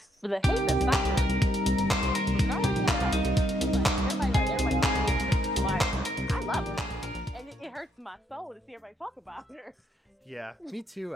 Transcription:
0.44 0.78 C3 medium
0.44 0.78 G3 medium
0.44 4.31 G3 medium
0.44 0.78 C4 medium
0.44 6.26 C4 medium
0.44 0.78 D#4 medium
0.44 4.31 D#4 medium
0.44 0.89 G4 medium
0.44 0.78 A#4 loud
0.44 4.31 A#4 medium
0.44 kick loud
0.44 closed hi-hat medium
0.56 closed hi-hat soft
0.69 0.78 C2 loud
0.69 closed hi-hat loud
0.81 0.90 C2 medium
0.81 1.00 C3 medium
0.81 1.00 G3 medium
0.81 1.00 C4 medium
0.81 1.00 D#4 medium
0.81 1.00 D5 loud
0.81 closed hi-hat soft
0.93 1.18 G4 loud
0.93 kick loud
0.93 clap loud
0.93 closed hi-hat medium
1.05 1.14 C2 medium
1.05 closed hi-hat soft
1.17 1.27 C2 medium
1.17 1.90 A#4 loud
1.17 kick medium
1.17 closed hi-hat loud
1.29 1.39 C2 medium
1.29 closed hi-hat soft
1.42 kick loud
1.42 closed hi-hat medium
1.54 closed hi-hat soft
1.66 1.75 C2 medium
1.66 closed hi-hat medium
1.78 1.87 G1 medium
1.78 closed hi-hat soft
1.91 2.13 C5 loud
1.91 kick loud
1.91 clap loud
1.91 closed hi-hat medium
2.03 2.12 C2 medium
2.03 closed hi-hat soft
2.15 2.65 A#4 loud
2.15 closed hi-hat medium
2.27 2.36 C2 medium
2.27 closed hi-hat soft
2.39 2.73 C3 medium
2.39 2.73 G3 medium
2.39 2.73 C4 medium
2.39 2.73 D#4 medium
2.39 2.73 A#4 loud
2.39 kick loud
2.39 closed hi-hat medium
2.52 closed hi-hat soft
2.64 2.73 C2 loud
2.64 2.86 G4 loud
2.64 kick medium
2.64 closed hi-hat loud
2.76 2.85 A#1 medium
2.76 2.95 C3 medium
2.76 2.95 G3 medium
2.76 2.95 C4 medium
2.76 2.95 D#4 medium
2.76 2.95 D5 loud
2.76 closed hi-hat soft
2.88 3.11 F4 medium
2.88 kick loud
2.88 clap loud
2.88 closed hi-hat medium
3.00 3.09 C2 medium
3.00 closed hi-hat soft
3.12 3.22 C2 medium
3.12 4.06 D#4 medium
3.12 closed hi-hat medium
3.25 3.34 C2 medium
3.25 closed hi-hat soft
3.37 kick loud
3.37 closed hi-hat medium
3.49 closed hi-hat soft
3.61 3.70 C2 medium
3.61 closed hi-hat medium
3.73 3.83 C2 medium
3.73 closed hi-hat soft
3.86 kick loud
3.86 clap loud
3.86 closed hi-hat medium
3.98 4.07 C2 medium
3.98 closed hi-hat soft
4.10 closed hi-hat medium
4.22 4.31 C2 medium
4.22 closed hi-hat soft
4.34 4.68 C3 medium
4.34 4.68 G#3 medium
4.34 6.28 G#3 medium
4.34 4.68 C4 medium
4.34 4.68 D#4 medium
4.34 6.28 D#4 medium
4.34 4.82 G#4 medium
4.34 4.68 C5 medium
4.34 6.28 C5 medium
4.34 kick loud
4.34 closed hi-hat medium
4.47 closed hi-hat soft
4.59 4.68 C2 medium
4.59 closed hi-hat medium
4.71 4.80 C2 medium
4.71 4.90 C3 medium
4.71 4.90 G#3 medium
4.71 4.90 C4 medium
4.71 4.90 D#4 medium
4.71 4.90 F5 loud
4.71 closed hi-hat soft
4.83 5.08 G#4 medium
4.83 kick loud
4.83 clap loud
4.83 closed hi-hat medium
4.95 5.05 C2 medium
4.95 closed hi-hat soft
5.08 5.17 C2 medium
5.08 5.81 A#4 loud
5.08 kick medium
5.08 closed hi-hat medium
5.20 5.29 C2 medium
5.20 closed hi-hat soft
5.32 kick loud
5.32 closed hi-hat medium
5.44 closed hi-hat soft
5.56 5.65 C2 medium
5.56 closed hi-hat medium
5.68 5.78 G1 medium
5.68 closed hi-hat soft
5.81 5.88 C5 loud
5.81 kick loud
5.81 clap loud
5.81 closed hi-hat medium
5.93 6.02 C2 medium
5.93 closed hi-hat soft
6.05 6.56 A#4 loud
6.05 closed hi-hat medium
6.17 6.26 C2 medium
6.17 closed hi-hat soft
6.29 6.63 A#2 medium
6.29 6.63 F3 medium
6.29 8.23 A#3 medium
6.29 6.63 A#3 medium
6.29 6.63 D4 medium
6.29 8.23 D4 medium
6.29 8.23 F4 medium
6.29 6.63 A#4 medium
6.29 8.23 D5 medium
6.29 kick loud
6.29 closed hi-hat medium
6.42 closed hi-hat soft
6.54 6.63 A#1 medium
6.54 6.77 G4 medium
6.54 kick medium
6.54 closed hi-hat medium
6.66 6.75 G#1 medium
6.66 6.85 A#2 medium
6.66 6.85 F3 medium
6.66 6.85 A#3 medium
6.66 6.85 D4 medium
6.66 6.85 D5 loud
6.66 closed hi-hat soft
6.78 7.04 G#4 medium
6.78 kick loud
6.78 clap loud
6.78 closed hi-hat medium
6.90 7.00 A#1 medium
6.90 closed hi-hat soft
7.03 7.12 A#1 medium
7.03 7.96 A#4 loud
7.03 closed hi-hat medium
7.15 7.24 A#1 medium
7.15 closed hi-hat soft
7.27 kick loud
7.27 closed hi-hat medium
7.39 closed hi-hat soft
7.51 7.61 A#2 medium
7.51 closed hi-hat medium
7.64 7.73 F2 medium
7.64 closed hi-hat soft
7.76 kick loud
7.76 clap loud
7.76 closed hi-hat medium
7.88 7.97 A#1 medium
7.88 closed hi-hat soft
8.00 closed hi-hat medium
8.12 8.22 A#1 medium
8.12 closed hi-hat soft

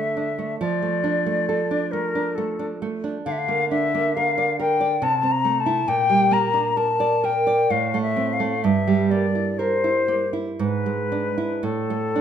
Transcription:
0.00 0.56 D3 soft
0.00 0.30 A3 soft
0.00 0.59 E5 medium
0.17 0.52 D4 soft
0.39 0.61 A3 soft
0.60 3.21 F3 medium
0.60 1.93 D5 medium
0.82 1.18 A3 soft
1.04 1.39 D4 soft
1.26 1.62 A3 soft
1.49 1.84 A4 soft
1.71 2.06 D4 soft
1.91 2.28 A3 soft
1.91 2.37 A#4 medium
2.15 2.50 D4 soft
2.35 2.72 A3 soft
2.35 2.80 A4 soft
2.59 2.94 D4 soft
2.82 3.17 A3 soft
3.04 3.26 D4 soft
3.26 4.99 D3 medium
3.26 3.33 F5 medium
3.32 3.40 E5 medium
3.39 3.69 F5 medium
3.48 3.84 A#3 soft
3.70 4.07 D4 soft
3.70 4.17 E5 medium
3.95 4.30 A#3 soft
4.16 4.51 A#4 soft
4.16 4.60 F5 medium
4.38 4.73 D5 soft
4.59 4.94 A#4 soft
4.59 5.05 G5 medium
4.81 5.02 D5 soft
5.02 5.86 C3 medium
5.02 5.33 A5 medium
5.23 5.58 C4 soft
5.32 5.62 A#5 medium
5.45 5.80 A3 medium
5.60 5.90 A5 medium
5.66 5.88 E4 soft
5.88 7.66 A#2 medium
5.88 6.35 G5 medium
6.10 6.46 G3 soft
6.31 6.68 A#3 medium
6.31 6.78 A#5 medium
6.54 6.91 D4 soft
6.77 7.14 A#4 medium
6.77 7.26 A5 medium
7.00 7.37 D5 soft
7.24 7.61 A#4 medium
7.24 7.72 G5 medium
7.47 7.70 D5 soft
7.70 8.61 A2 medium
7.70 8.02 F5 medium
7.94 8.31 A3 soft
8.02 8.35 E5 medium
8.17 8.54 C4 soft
8.33 8.65 F5 medium
8.40 8.63 A3 soft
8.63 10.55 G2 medium
8.63 9.12 E5 medium
8.88 9.25 G3 soft
9.11 9.49 A#3 soft
9.11 9.60 D5 medium
9.35 9.74 E4 soft
9.59 9.98 A#4 soft
9.59 10.28 C5 medium
9.84 10.23 E4 soft
10.08 10.49 A#3 soft
10.33 10.59 E4 soft
10.59 11.61 G#2 medium
10.59 11.66 B4 medium
10.86 11.27 G#3 soft
11.12 11.53 D4 soft
11.38 11.64 E4 soft
11.63 12.21 A2 medium
11.63 12.21 A4 medium
11.90 12.21 A3 soft
12.15 12.21 D4 soft

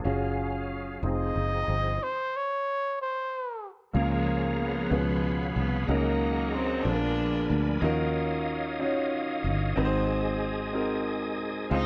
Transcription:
0.04 0.98 F#1 medium
0.04 1.01 F#3 medium
0.04 0.89 C#4 medium
0.04 1.01 C#4 soft
0.04 0.89 F4 medium
0.04 0.90 F#4 medium
0.04 1.98 G#4 medium
0.04 0.90 G#4 medium
0.04 1.01 F5 medium
1.03 1.32 F1 medium
1.03 1.99 F3 medium
1.03 1.87 C4 medium
1.03 1.99 C4 medium
1.03 1.99 D#4 medium
1.03 1.87 D#4 soft
1.03 1.88 F4 soft
1.03 1.88 G#4 medium
1.03 2.05 D#5 medium
1.36 1.65 F#1 medium
1.68 1.97 G1 medium
2.03 2.38 C5 medium
2.37 2.99 C#5 medium
3.02 3.68 C5 medium
3.93 4.88 C#2 loud
3.93 4.87 C#3 medium
3.93 4.61 F3 medium
3.93 4.56 G#3 medium
3.93 4.78 A#3 medium
3.93 4.78 C#4 medium
3.93 4.78 F4 medium
3.93 6.83 G#4 medium
3.93 4.79 G#4 medium
3.93 4.79 A#4 medium
3.93 5.87 C#5 medium
3.93 5.87 F5 medium
3.93 4.91 A#5 medium
4.61 5.54 F3 medium
4.61 5.53 G#3 medium
4.61 5.58 B3 medium
4.90 5.52 C#2 medium
4.90 5.84 B2 medium
4.90 5.75 B3 medium
4.90 5.75 C#4 medium
4.90 5.75 F4 medium
4.90 5.76 G#4 medium
4.90 5.76 B4 medium
4.90 5.88 B5 medium
5.56 5.86 C2 medium
5.56 5.88 B3 medium
5.87 6.82 C#2 loud
5.87 6.82 C#3 medium
5.87 6.83 D#3 medium
5.87 6.83 F#3 medium
5.87 6.73 C#4 medium
5.87 6.73 D#4 medium
5.87 6.73 F#4 medium
5.87 6.73 G#4 medium
5.87 6.73 A#4 medium
5.87 6.84 D#5 medium
5.87 6.84 F#5 medium
5.87 6.84 A#5 medium
5.92 6.55 A#3 loud
6.54 6.86 C4 loud
6.85 7.46 A#1 medium
6.85 7.79 A#2 medium
6.85 7.80 F3 medium
6.85 7.80 G#3 medium
6.85 7.69 B3 medium
6.85 7.70 D4 medium
6.85 7.59 D4 loud
6.85 7.70 F4 medium
6.85 7.70 G#4 medium
6.85 6.93 A4 medium
6.85 7.81 A#4 medium
6.85 7.81 D5 medium
6.85 7.81 G#5 medium
6.85 7.81 B5 medium
6.93 7.74 A#4 medium
7.50 7.80 D2 medium
7.80 9.46 D#2 loud
7.80 8.76 D#3 medium
7.80 8.66 C#4 medium
7.80 8.67 D#4 medium
7.80 8.67 F4 medium
7.80 8.67 F#4 medium
7.80 9.74 C#5 medium
7.80 11.66 D#5 medium
7.80 9.74 F5 medium
7.80 11.66 D#6 medium
7.84 8.68 A#4 loud
8.79 9.64 C#4 medium
8.79 9.64 D#4 medium
8.79 9.64 F4 medium
8.79 9.65 F#4 medium
8.79 9.65 C#5 medium
9.44 9.74 G1 medium
9.76 11.38 G#1 loud
9.76 10.70 G#2 medium
9.76 10.60 C4 medium
9.76 10.61 D#4 medium
9.76 10.61 F#4 medium
9.76 10.61 G#4 medium
9.76 11.86 G#4 medium
9.76 9.84 B4 medium
9.76 11.69 G#5 medium
9.85 10.65 C5 loud
10.73 11.57 C4 medium
10.73 11.58 D#4 medium
10.73 11.58 F#4 medium
10.73 11.59 G#4 medium
10.73 11.58 A#4 medium
11.38 11.68 C2 medium
11.69 11.86 C#2 loud
11.69 11.86 C#3 medium
11.69 11.86 G#3 medium
11.69 11.86 C4 medium
11.69 11.86 D#4 medium
11.69 11.86 D#4 loud
11.69 11.86 F4 medium
11.69 11.86 G#4 medium
11.69 11.86 C5 medium
11.69 11.86 D#5 medium
11.69 11.86 F5 medium

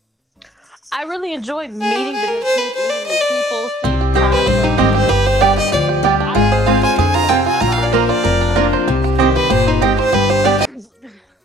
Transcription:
1.81 1.97 G#4 medium
1.96 2.12 G4 medium
2.13 2.29 G#4 medium
2.28 2.43 A#4 medium
2.43 2.60 C5 loud
2.58 2.74 B4 medium
2.75 2.91 C5 medium
2.90 3.06 D5 medium
3.06 3.22 D#5 loud
3.21 3.69 D5 medium
3.84 4.32 C2 medium
3.84 4.44 C3 medium
3.84 4.29 C4 medium
4.01 4.14 G4 medium
4.14 4.45 D#3 medium
4.14 4.45 G3 medium
4.14 4.25 C4 medium
4.14 4.46 C4 medium
4.14 4.60 G4 medium
4.14 4.25 G4 medium
4.14 4.46 G4 medium
4.14 4.25 D#5 medium
4.14 4.26 G5 medium
4.32 4.49 B4 medium
4.32 4.75 C5 medium
4.46 4.74 A#1 medium
4.46 5.07 G2 medium
4.46 4.77 C4 medium
4.46 4.65 C5 medium
4.63 4.79 D#4 medium
4.63 4.93 G4 medium
4.78 5.05 G#1 medium
4.78 5.08 D#3 medium
4.78 5.08 G3 medium
4.78 4.88 C4 medium
4.78 5.10 C4 medium
4.78 5.09 C4 medium
4.78 4.93 G4 medium
4.78 4.88 G4 medium
4.78 5.09 G4 medium
4.78 4.88 D#5 medium
4.78 4.88 G5 loud
4.94 5.08 G4 medium
4.94 5.11 C5 medium
5.09 5.58 G1 medium
5.09 5.69 G2 medium
5.09 5.25 G4 medium
5.09 5.28 B4 medium
5.26 5.40 G4 medium
5.26 5.42 C5 medium
5.41 5.71 D3 medium
5.41 5.72 G3 medium
5.41 5.51 B3 medium
5.41 5.72 B3 medium
5.41 5.56 G4 medium
5.41 5.51 G4 medium
5.41 5.72 G4 medium
5.41 5.57 D5 medium
5.41 5.51 D5 medium
5.41 5.51 G5 loud
5.58 5.71 G4 medium
5.58 5.72 D#5 loud
5.72 6.20 D2 medium
5.72 6.03 F3 medium
5.72 5.88 G4 medium
5.72 5.83 D5 medium
5.89 6.03 G4 medium
6.03 6.34 G3 medium
6.03 6.13 B3 medium
6.03 6.14 G4 medium
6.03 6.36 G4 medium
6.03 6.14 D5 medium
6.03 6.14 G5 loud
6.20 6.35 D4 medium
6.35 6.83 G#1 medium
6.35 6.65 G#3 medium
6.35 6.66 F4 medium
6.35 6.53 G#4 medium
6.52 6.95 G#4 medium
6.52 6.69 C5 medium
6.66 6.96 G#3 medium
6.66 6.97 C4 medium
6.66 6.77 C4 medium
6.66 7.12 F4 medium
6.66 6.77 F4 medium
6.66 6.97 F4 medium
6.66 6.77 C5 medium
6.66 6.83 F5 medium
6.66 6.77 G#5 loud
6.83 7.27 C5 medium
6.83 6.97 G#5 loud
6.98 7.46 F2 medium
6.98 7.29 D3 medium
6.98 7.43 G#4 medium
6.98 7.16 G#5 medium
7.14 7.45 F4 medium
7.14 7.31 A#5 loud
7.29 7.60 C3 medium
7.29 7.39 C4 loud
7.29 7.61 C4 medium
7.29 7.40 F4 medium
7.29 7.40 C5 loud
7.29 7.46 G5 medium
7.29 7.40 G#5 loud
7.46 7.60 F4 medium
7.46 7.62 G#5 loud
7.60 8.09 A#1 medium
7.60 8.22 A#2 medium
7.60 8.06 F4 medium
7.60 7.74 A#5 loud
7.72 7.85 F5 medium
7.78 8.21 A#4 medium
7.83 7.95 D5 medium
7.93 8.23 F3 medium
7.93 8.02 A#3 medium
7.93 8.23 A#3 medium
7.93 8.23 D4 medium
7.93 8.03 F4 medium
7.93 8.24 F4 medium
7.93 8.11 A#4 medium
7.93 8.38 C5 medium
7.93 8.03 D5 loud
7.93 8.03 A#5 loud
8.09 8.53 F4 medium
8.09 8.56 D5 medium
8.24 8.72 F1 medium
8.24 8.85 F2 medium
8.24 8.55 A#4 medium
8.41 8.84 D4 medium
8.55 8.86 F3 medium
8.55 8.65 A#3 medium
8.55 8.86 A#3 medium
8.55 8.86 D4 medium
8.55 8.65 F4 medium
8.55 8.87 F4 medium
8.55 8.87 A#4 medium
8.55 8.66 D5 loud
8.55 8.66 A#5 medium
8.73 8.88 C5 medium
8.87 9.35 C2 medium
8.87 9.48 C3 medium
8.87 9.04 G4 medium
9.04 9.35 G4 medium
9.18 9.49 D#3 medium
9.18 9.49 G3 medium
9.18 9.28 C4 loud
9.18 9.50 C4 medium
9.18 9.28 G4 medium
9.18 9.50 G4 medium
9.18 9.64 C5 medium
9.18 9.29 D#5 loud
9.18 9.29 G5 medium
9.36 9.49 G4 medium
9.36 9.53 B4 medium
9.50 9.98 G1 medium
9.50 9.80 A#2 medium
9.50 9.80 G4 medium
9.50 9.69 C5 loud
9.67 10.10 C4 medium
9.67 9.83 D#4 medium
9.81 10.12 G#2 medium
9.81 9.91 C4 medium
9.81 10.12 G4 medium
9.81 9.91 G4 medium
9.81 9.99 G4 medium
9.81 9.92 D#5 medium
9.81 9.92 G5 loud
9.99 10.13 C5 medium
9.99 10.15 C5 medium
10.12 10.61 G1 medium
10.12 10.65 G2 medium
10.12 10.29 G4 medium
10.12 10.31 B4 medium
10.30 10.43 G4 medium
10.30 10.47 C5 loud
10.44 10.65 D3 medium
10.44 10.65 G3 medium
10.44 10.54 B3 loud
10.44 10.65 B3 medium
10.44 10.59 G4 medium
10.44 10.54 G4 medium
10.44 10.65 G4 medium
10.44 10.60 D5 medium
10.44 10.55 D5 loud
10.44 10.55 G5 loud
10.60 10.65 G4 medium
10.60 10.65 D#5 loud

